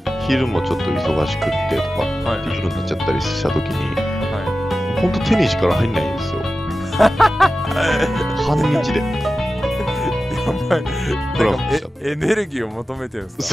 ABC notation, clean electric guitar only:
X:1
M:4/4
L:1/8
Q:1/4=122
K:F#dor
V:1 name="Clean electric guitar"
[A,F] [CA]2 [B,G] [A,F] [B,G] [CA] [DB] | [CA] [Ec] [Ec]2 [CA] [DB] [Ec] [CA] | [A,F] [CA]2 [B,G] [A,F] [B,G] [CA] [DB] | [CA] [Ec] [Ec]2 [CA] [DB] [Ec] [CA] |
[A,F] [CA]2 [B,G] [A,F] [B,G] [DA] [DB] | [DA] [DB] [DB]2 [B,G] [CA] [DB] [B,G] |]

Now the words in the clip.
昼もちょっと忙しくってとかって夜になっちゃったりした時に、はいほんと手に力入んないんですよ。半日で。やばいなんかえエネルギーを求めてるんですか？